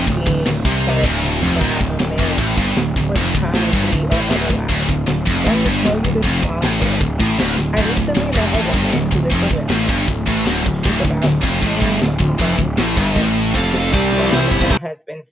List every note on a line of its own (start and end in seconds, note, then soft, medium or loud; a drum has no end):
0.07 0.26 D1 medium
0.07 0.23 D2 medium
0.07 kick medium
0.07 crash medium
0.27 0.45 D1 medium
0.27 0.43 D2 medium
0.27 kick loud
0.27 crash medium
0.45 0.64 D1 medium
0.45 0.62 D2 medium
0.45 snare loud
0.45 crash medium
0.65 1.01 C2 loud
0.65 1.03 C3 loud
0.65 kick loud
0.65 crash medium
0.84 crash medium
1.04 1.39 D1 medium
1.04 1.42 D2 loud
1.04 kick loud
1.04 crash medium
1.23 high tom medium
1.42 1.60 F1 medium
1.42 1.61 F2 loud
1.42 floor tom medium
1.61 1.80 D1 medium
1.61 1.79 D2 medium
1.61 kick loud
1.61 crash loud
1.80 1.99 D1 medium
1.80 1.96 D2 medium
1.80 kick medium
1.80 open hi-hat medium
2.00 2.18 D1 medium
2.00 2.15 D2 medium
2.00 snare medium
2.00 open hi-hat medium
2.19 2.37 F1 medium
2.19 2.38 F2 medium
2.19 kick loud
2.19 open hi-hat medium
2.38 2.57 A1 medium
2.38 2.57 A2 loud
2.38 kick loud
2.38 open hi-hat medium
2.57 2.75 G1 medium
2.57 2.76 G2 medium
2.57 kick loud
2.57 open hi-hat medium
2.77 2.95 D1 medium
2.77 2.93 D2 medium
2.77 snare loud
2.77 open hi-hat medium
2.96 3.14 D1 medium
2.96 3.12 D2 medium
2.96 kick medium
2.96 open hi-hat medium
3.16 3.34 F1 medium
3.16 3.35 F2 loud
3.16 kick loud
3.16 open hi-hat medium
3.35 3.53 D1 medium
3.35 3.50 D2 medium
3.35 kick loud
3.35 open hi-hat medium
3.53 3.72 A1 loud
3.53 3.73 A2 loud
3.53 snare loud
3.53 open hi-hat medium
3.73 3.91 G1 medium
3.73 3.92 G2 medium
3.73 kick loud
3.73 open hi-hat medium
3.92 4.11 D1 medium
3.92 4.08 D2 medium
3.92 kick medium
3.92 open hi-hat medium
4.12 4.30 A1 medium
4.12 4.30 A2 loud
4.12 kick loud
4.12 open hi-hat medium
4.30 4.49 D1 medium
4.30 4.49 D2 loud
4.30 snare loud
4.30 open hi-hat medium
4.50 4.68 D1 medium
4.50 4.66 D2 medium
4.50 kick medium
4.50 open hi-hat soft
4.69 4.88 D1 medium
4.69 4.87 D2 loud
4.69 kick loud
4.69 open hi-hat medium
4.88 5.07 D1 medium
4.88 5.04 D2 medium
4.88 kick medium
4.88 open hi-hat medium
5.07 5.26 D1 medium
5.07 5.24 D2 medium
5.07 snare medium
5.07 open hi-hat medium
5.27 5.45 F1 medium
5.27 5.46 F2 loud
5.27 kick medium
5.27 open hi-hat medium
5.46 5.65 A1 medium
5.46 5.65 A2 loud
5.46 kick loud
5.46 open hi-hat medium
5.66 5.84 G1 medium
5.66 5.85 G2 medium
5.66 kick loud
5.66 open hi-hat medium
5.85 6.03 D1 medium
5.85 6.01 D2 medium
5.85 snare loud
5.85 open hi-hat medium
6.05 6.23 D1 medium
6.05 6.20 D2 medium
6.05 kick medium
6.05 open hi-hat medium
6.24 6.42 F1 loud
6.24 6.42 F2 loud
6.24 kick medium
6.24 open hi-hat medium
6.43 6.61 D1 medium
6.43 6.59 D2 medium
6.43 kick medium
6.43 open hi-hat medium
6.62 6.81 A1 loud
6.62 6.81 A2 loud
6.62 snare medium
6.62 open hi-hat medium
6.81 7.00 G1 loud
6.81 6.99 G2 medium
6.81 kick loud
6.81 open hi-hat medium
7.00 7.19 D1 medium
7.00 7.16 D2 medium
7.00 kick medium
7.00 open hi-hat medium
7.19 7.38 A1 loud
7.19 7.38 A2 medium
7.19 kick loud
7.19 open hi-hat medium
7.39 7.57 D1 medium
7.39 7.57 D2 loud
7.39 snare loud
7.39 open hi-hat medium
7.58 7.76 D1 medium
7.58 7.74 D2 medium
7.58 snare medium
7.78 7.96 D1 medium
7.78 7.96 D2 loud
7.78 kick loud
7.78 open hi-hat medium
7.97 8.15 D1 medium
7.97 8.13 D2 medium
7.97 kick medium
7.97 open hi-hat medium
8.16 8.34 D1 medium
8.16 8.32 D2 medium
8.16 snare loud
8.16 open hi-hat medium
8.35 8.54 F1 medium
8.35 8.54 F2 loud
8.35 kick loud
8.35 open hi-hat soft
8.55 8.73 A1 medium
8.55 8.74 A2 loud
8.55 kick loud
8.55 open hi-hat medium
8.74 8.92 G1 loud
8.74 8.93 G2 loud
8.74 kick loud
8.74 open hi-hat medium
8.93 9.12 D1 medium
8.93 9.09 D2 medium
8.93 snare loud
8.93 open hi-hat medium
9.12 9.31 D1 medium
9.12 9.28 D2 medium
9.12 kick loud
9.12 open hi-hat medium
9.32 9.50 F1 loud
9.32 9.51 F2 medium
9.32 kick medium
9.32 open hi-hat medium
9.51 9.69 D1 medium
9.51 9.67 D2 medium
9.51 kick loud
9.51 open hi-hat medium
9.70 9.88 A1 medium
9.70 9.89 A2 loud
9.70 snare loud
9.70 open hi-hat medium
9.89 10.07 G1 loud
9.89 10.08 G2 loud
9.89 kick medium
9.89 open hi-hat medium
10.08 10.27 D1 medium
10.08 10.25 D2 medium
10.08 kick medium
10.08 open hi-hat medium
10.27 10.46 A1 loud
10.27 10.47 A2 loud
10.27 kick loud
10.27 open hi-hat medium
10.46 10.66 D1 medium
10.46 10.66 D2 loud
10.46 snare loud
10.46 open hi-hat medium
10.66 10.84 D1 medium
10.66 10.83 D2 medium
10.66 kick medium
10.66 open hi-hat medium
10.85 11.04 D1 medium
10.85 11.04 D2 loud
10.85 kick medium
10.85 open hi-hat medium
11.05 11.23 D1 medium
11.05 11.21 D2 medium
11.05 kick medium
11.05 open hi-hat medium
11.24 11.43 D1 medium
11.24 11.40 D2 medium
11.24 snare loud
11.24 open hi-hat medium
11.43 11.62 F1 loud
11.43 11.61 F2 medium
11.43 kick loud
11.43 open hi-hat medium
11.62 11.81 A1 medium
11.62 11.81 A2 loud
11.62 kick medium
11.62 open hi-hat medium
11.81 12.00 G1 loud
11.81 12.00 G2 medium
11.81 kick loud
11.81 open hi-hat medium
12.00 12.19 D1 medium
12.00 12.17 D2 medium
12.00 snare loud
12.00 open hi-hat medium
12.20 12.38 D1 medium
12.20 12.36 D2 medium
12.20 kick medium
12.20 open hi-hat medium
12.39 12.58 F1 loud
12.39 12.58 F2 medium
12.39 kick medium
12.39 open hi-hat medium
12.58 12.77 D1 medium
12.58 12.74 D2 medium
12.58 kick medium
12.58 open hi-hat medium
12.78 12.97 A1 medium
12.78 12.98 A2 medium
12.78 snare loud
12.78 open hi-hat medium
12.97 13.15 G1 medium
12.97 13.17 G2 medium
12.97 kick loud
12.97 open hi-hat medium
13.16 13.53 A1 medium
13.16 13.56 A2 loud
13.16 kick loud
13.16 open hi-hat medium
13.36 open hi-hat medium
13.55 13.91 F1 loud
13.55 13.94 F2 loud
13.55 13.91 A4 medium
13.55 13.92 F5 loud
13.55 kick medium
13.74 snare medium
13.93 14.09 C2 loud
13.93 14.77 C3 medium
13.93 14.13 C3 loud
13.93 14.77 G3 medium
13.93 14.14 G3 loud
13.93 14.14 C4 medium
13.93 14.77 D4 medium
13.93 14.77 E4 loud
13.93 14.29 G4 medium
13.93 14.33 D5 loud
13.93 kick loud
13.93 crash loud
14.12 14.28 C2 loud
14.12 14.33 C3 medium
14.12 14.33 G3 medium
14.12 14.34 C4 medium
14.12 ride medium
14.31 14.47 C2 medium
14.31 14.51 C3 loud
14.31 14.51 G3 loud
14.31 14.52 C4 loud
14.31 14.68 E4 medium
14.31 14.71 C5 medium
14.31 snare loud
14.31 ride loud
14.51 14.68 G1 medium
14.51 14.70 C3 medium
14.51 14.71 G3 loud
14.51 14.71 C4 medium
14.51 kick medium
14.51 ride medium
14.61 kick medium
14.70 14.77 C2 loud
14.70 14.77 C3 loud
14.70 14.77 G3 loud
14.70 14.77 C4 loud
14.70 14.77 E4 medium
14.70 14.77 C5 medium
14.70 kick loud
14.70 ride loud